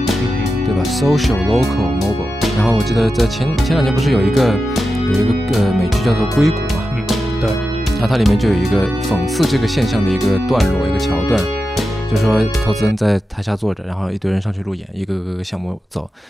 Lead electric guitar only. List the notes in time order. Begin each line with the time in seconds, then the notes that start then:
0.08 C#4
0.87 B3
1.26 C#4
2.44 F4
3.60 C#4
4.39 C#4
4.78 B3
5.55 A3
5.95 F#4
7.13 E4
8.29 D4
9.44 C#4
10.23 B3
10.61 C#4
11.80 F4